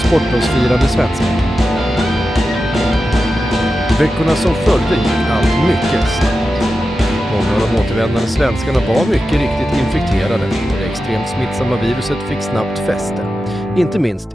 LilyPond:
<<
  \new Staff \with { instrumentName = "Lead electric guitar" } { \time 4/4 \key g \mixolydian \tempo 4 = 155 g''4 f''4 r2 | r8 f''8 g''4 bes''8 g''8 f''8 g''8~ | g''4 g''4 r2 | r8 f''8 g''4 c'''8 g''8 f''8 g''8 |
r1 | r1 | r1 | r1 |
r1 | }
  \new Staff \with { instrumentName = "Overdriven electric guitar" } { \time 4/4 \key g \mixolydian <f a c' f' a'>8 <c' f' a'>8 <a c' f' a'>8 <f a c' f' a'>8 <a c' f' a'>8 <f a c' f' a'>8 <a c' f' a'>8 <c' f' a'>8 | <g b d' b'>8 <b d' b'>8 <g b d' b'>8 <g b d' b'>8 <g b d' b'>8 <g b d' b'>8 <g b d' b'>8 <b d' b'>8 | <g b d' b'>8 <b d' b'>8 <g b d' b'>8 <g b d' b'>8 <g b d' b'>8 <g b d' b'>8 <g b d' b'>8 <b d' b'>8 | <f a c' f' a'>8 <c' f' a'>8 <a c' f' a'>8 <f a c' f' a'>8 <a c' f' a'>8 <f a c' f' a'>8 <a c' f' a'>8 <c' f' a'>8 |
<g b d' b'>8 <b d' b'>8 <g b d' b'>8 <g b d' b'>8 <g b d' b'>8 <g b d' b'>8 <g b d' b'>8 <b d' b'>8 | <g, g>4 r8 <c c'>4 <g, g>8 g,8 <a, a>8 | <d d'>4. <f f'>8 <g, g>4 <c c'>8 <g, g>8 | <g b d' g'>1~ |
<g b d' g'>1 | }
  \new Staff \with { instrumentName = "Picked electric bass" } { \clef bass \time 4/4 \key g \mixolydian f,,8 a,,8 d,4 f,,4 f,,4 | g,,8 b,,8 f,,4 g,,4 b,,4 | g,,8 b,,8 f,,4 g,,4 g,,4 | f,,8 a,,8 d,4 f,,4 f,,4 |
g,,8 b,,8 f,,4 g,,4 b,,4 | g,,4 r8 c,4 g,,8 g,,8 a,,8 | d,4. f,8 g,,4 c,8 g,,8 | g,,1~ |
g,,1 | }
  \new DrumStaff \with { instrumentName = "Drums" } \drummode { \time 4/4 <cymc bd sn>4 <cymc sn>4 <cymc bd sn>4 <cymc sn>8 bd8 | <cymc bd sn>4 <cymc sn>4 <cymc bd sn>4 <cymc sn>8 bd8 | <cymc bd sn>4 <cymc sn>4 <cymc bd sn>4 <cymc sn>8 bd8 | <cymc bd sn>4 <cymc sn>4 <cymc bd sn>4 <cymc sn>8 bd8 |
<cymc bd sn>4 <cymc sn>4 <cymc bd sn>4 sn8 sn8 | <hho bd>4 <hho sn>8 bd8 hho8 bd8 <hho sn>8 bd8 | <hho bd>4 <hho sn>8 bd8 <hho bd>4 <hho sn>8 bd8 | r4 r4 r4 r4 |
r4 r4 r4 r4 | }
>>